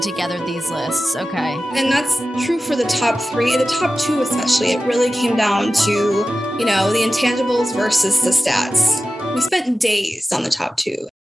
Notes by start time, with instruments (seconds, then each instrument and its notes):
Already playing: steel-string acoustic guitar C#5
0.00 steel-string acoustic guitar E4 A4
0.06 accordion C#5, tin whistle C#6
0.13 steel-string acoustic guitar E4 A4 C#5
0.21 steel-string acoustic guitar C#4 E4 A4 C#5, accordion C#5, tin whistle C#6
0.36 steel-string acoustic guitar F#3 C#4 E4, accordion B4, tin whistle B5 C#6
0.40 steel-string acoustic guitar A4 C#5
0.48 steel-string acoustic guitar E4 A4 C#5
0.54 accordion B4, tin whistle C#6
0.60 steel-string acoustic guitar C#5, tin whistle B5
0.65 steel-string acoustic guitar E4 A4
0.71 steel-string acoustic guitar C#4 E4 A4 C#5
0.87 steel-string acoustic guitar F#3 C#4 E4 A4 C#5, accordion E5, tin whistle E6
0.96 steel-string acoustic guitar E4 A4 C#5
1.03 accordion C#5, tin whistle C#6
1.13 steel-string acoustic guitar E4 A4 C#5
1.19 steel-string acoustic guitar C#4 E4 A4, accordion C#5, tin whistle C#6
1.23 steel-string acoustic guitar C#5
1.35 steel-string acoustic guitar B3 D4 F#4 B4, accordion B4, tin whistle B5
1.45 steel-string acoustic guitar D4 F#4 B4
1.54 tin whistle C#6
1.58 steel-string acoustic guitar B4, tin whistle B5
1.63 steel-string acoustic guitar D4 F#4
1.70 steel-string acoustic guitar B3 D4 F#4 B4, tin whistle A5
1.75 tin whistle B5
1.85 steel-string acoustic guitar B3 D4 F#4 B4
1.93 steel-string acoustic guitar D4 F#4 B4
2.09 steel-string acoustic guitar D4 F#4 B4
2.18 steel-string acoustic guitar B3 D4 F#4 B4
2.34 steel-string acoustic guitar B3 D4 F#4 B4
2.42 steel-string acoustic guitar D4 F#4 B4
2.58 steel-string acoustic guitar D4 F#4 B4
2.66 steel-string acoustic guitar B3 D4 F#4 B4
2.81 steel-string acoustic guitar D2 A2 D3 D4 E4 F#4, bouzouki F#3, accordion F#4, tin whistle F#5
2.91 steel-string acoustic guitar D3 D4 E4 F#4
2.99 bouzouki A3, accordion A4, tin whistle A5
3.06 steel-string acoustic guitar D3 D4 E4 F#4
3.15 steel-string acoustic guitar D3 D4 E4 F#4, bouzouki A3, accordion A4, tin whistle A5
3.31 steel-string acoustic guitar D2 A2 D3 D4 E4 F#4, bouzouki D4, accordion D5, tin whistle D6
3.39 steel-string acoustic guitar D3 D4 E4 F#4
3.49 bouzouki E4, accordion E5, tin whistle E6
3.56 steel-string acoustic guitar D3 D4 E4 F#4
3.62 steel-string acoustic guitar D3 D4 E4, bouzouki E4
3.66 steel-string acoustic guitar F#4, tin whistle E6
3.80 steel-string acoustic guitar D2 A2 D3 D4 E4 F#4, bouzouki D4, accordion D5, tin whistle D6
3.88 steel-string acoustic guitar D3 D4 E4 F#4
3.96 bouzouki D4, accordion D5, tin whistle D6
4.05 steel-string acoustic guitar D3 D4 E4 F#4
4.13 steel-string acoustic guitar D3 D4 E4 F#4
4.30 steel-string acoustic guitar G3 B3 D4 G4, bouzouki C#4, accordion C#5, tin whistle C#6
4.38 steel-string acoustic guitar B3 D4 G4
4.47 bouzouki B3, accordion B4, tin whistle B5
4.54 steel-string acoustic guitar B3 D4 G4
4.62 steel-string acoustic guitar G3 B3 D4 G4, bouzouki A3, accordion A4, tin whistle A5
4.79 steel-string acoustic guitar G3 B3 D4 G4, bouzouki G3, accordion G4, tin whistle G5
4.87 steel-string acoustic guitar B3 D4 G4
4.95 bouzouki B3, accordion B4, tin whistle B5
5.04 steel-string acoustic guitar B3 D4 G4
5.11 steel-string acoustic guitar G3 B3 D4 G4, bouzouki B3, tin whistle B5
5.22 accordion A4
5.27 steel-string acoustic guitar G3 B3 D4 G4, bouzouki G3, accordion G4, tin whistle A5
5.34 steel-string acoustic guitar B3 D4 G4, tin whistle G5
5.52 steel-string acoustic guitar B3 D4 G4
5.60 steel-string acoustic guitar G3 B3 D4 G4
5.76 steel-string acoustic guitar D2 A2 D3 D4 E4 F#4, bouzouki E4, accordion E5, tin whistle E6
5.84 steel-string acoustic guitar D3 D4 E4 F#4
5.94 bouzouki D4, accordion D5, tin whistle D6
6.01 steel-string acoustic guitar D3 D4 E4 F#4
6.09 steel-string acoustic guitar D3 D4 E4 F#4, bouzouki C#4, accordion C#5, tin whistle C#6
6.26 steel-string acoustic guitar D2 A2 D3 D4 E4 F#4, bouzouki D4, accordion D5, tin whistle D6
6.34 steel-string acoustic guitar D3 D4 E4 F#4
6.44 bouzouki D4
6.51 steel-string acoustic guitar D3 D4 E4 F#4
6.59 steel-string acoustic guitar D3 D4 E4 F#4, bouzouki E4, accordion E5, tin whistle E6
6.75 steel-string acoustic guitar D2 A2 D3 D4 E4 F#4, bouzouki D4, accordion D5, tin whistle E6
6.82 steel-string acoustic guitar D3 D4 E4 F#4, tin whistle D6
6.99 steel-string acoustic guitar D3 D4 E4 F#4
7.07 steel-string acoustic guitar D3 D4 E4 F#4
7.23 steel-string acoustic guitar B3 D4 F#4 B4, bouzouki B3, accordion B4, tin whistle C#6
7.29 steel-string acoustic guitar B4, tin whistle B5
7.33 steel-string acoustic guitar D4 F#4
7.48 steel-string acoustic guitar D4 F#4 B4
7.55 bouzouki A3, steel-string acoustic guitar B3 D4 F#4 B4, accordion A4
7.59 tin whistle A5
7.72 steel-string acoustic guitar B3 D4 F#4 B4, bouzouki B3, accordion B4, tin whistle C#6
7.79 steel-string acoustic guitar B4, tin whistle B5
7.83 steel-string acoustic guitar D4 F#4
7.97 steel-string acoustic guitar D4 F#4 B4
8.05 steel-string acoustic guitar B3 D4 F#4 B4
8.22 steel-string acoustic guitar B3 D4 F#4 B4
8.29 steel-string acoustic guitar D4 F#4 B4
8.46 steel-string acoustic guitar D4 F#4 B4
8.54 steel-string acoustic guitar B3 D4 F#4 B4
8.68 steel-string acoustic guitar D2 A2 D3 D4, bouzouki F#3, accordion F#4, tin whistle F#5 G5
8.72 steel-string acoustic guitar E4 F#4
8.77 steel-string acoustic guitar D3 D4 E4 F#4
8.87 bouzouki A3, accordion A4, tin whistle A5
8.95 steel-string acoustic guitar D3 D4 E4 F#4
9.03 steel-string acoustic guitar D3 D4 E4 F#4, bouzouki A3, accordion A4, tin whistle A5
9.19 steel-string acoustic guitar D2 A2 D3 D4 E4 F#4, bouzouki D4, accordion D5, tin whistle D6
9.27 steel-string acoustic guitar D3 D4 E4 F#4
9.36 bouzouki E4, accordion E5, tin whistle E6
9.44 steel-string acoustic guitar E4 F#4